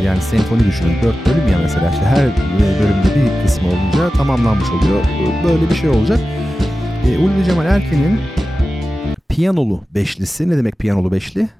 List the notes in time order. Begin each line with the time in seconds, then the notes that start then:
Already playing: D2 D3 G3 B3 G4
0.15 G3 B3 G4, ride
0.36 D3 G3 B3 G4, snare, ride
0.58 C2 C3 G3 C4 G4, kick, ride
0.80 C3 E3 G3 C4 G4, ride
1.02 E3 G3 C4 G4, ride
1.25 C2 C3 E3 G3 C4 G4 D5, kick, snare, ride
1.46 D2 D3 A3 D4 F4, kick, snare, ride
1.51 F5
1.69 D3 A3 D4 F4 G5, ride
1.91 D2 A3 D4 F4, ride
2.13 D3 A3 D4 F4, snare, ride
2.22 F5
2.36 D2 A3 D4 F4 F5, kick, snare, ride
2.58 D2 D3 A3 D4 F4, kick, crash
2.63 D5
2.81 A3 D4 F4, snare, ride
2.85 F5
3.02 A1 D3 A3 D4 F4, kick, snare, ride
3.06 D5
3.26 A3 D4 F4, snare, ride
3.48 D2 D3 G3 B3 G4, kick, ride
3.70 G3 B3 G4 A5, ride
3.92 D3 G3 B3 G4 D6, snare, ride
4.14 C2 C3 G4, kick, snare, ride
4.18 G3 C4
4.37 C3 E3 G3 C4 G4, ride
4.60 E3 G3 C4 G4 C6, snare, ride
4.80 C2 C3 E3 G3 C4 G4, kick, snare, ride
4.86 A5
5.04 D2 D3 A3 D4 F4 A5, kick, ride
5.26 D3 A3 D4 F4, ride
5.46 D2 A3 D4 F4, ride
5.69 C2 C3 E3 G3 C4 E4, snare, ride
5.90 D2 G3 C4 E4, kick, ride
6.14 D2 D3 A3 D4 F4, kick, closed hi-hat
6.37 A3 D4 F4
6.58 A1 D3 A3 D4 F4, kick, snare, closed hi-hat
6.80 A3 D4 F4, snare
7.02 D2 D3 G3 B3 G4, kick, closed hi-hat
7.26 G3 B3 G4
7.46 D3 G3 B3 G4, snare, closed hi-hat
7.70 C2 C3 G3 C4 G4, kick, snare
7.93 C3 E3 G3 C4 G4, closed hi-hat
8.15 E3 G3 C4 G4
8.37 C2 C3 E3 G3 C4 G4, kick, snare, closed hi-hat
8.58 D2 D3 A3 D4 F4, kick
8.81 D3 A3 D4 F4, closed hi-hat
9.02 D2 A3 D4 F4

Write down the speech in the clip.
Yani senfoni düşünün dört bölüm ya mesela işte her e, bölümde bir kısmı olunca tamamlanmış oluyor. E, böyle bir şey olacak. E, Ulvi Cemal Erken'in piyanolu beşlisi ne demek piyanolu beşli?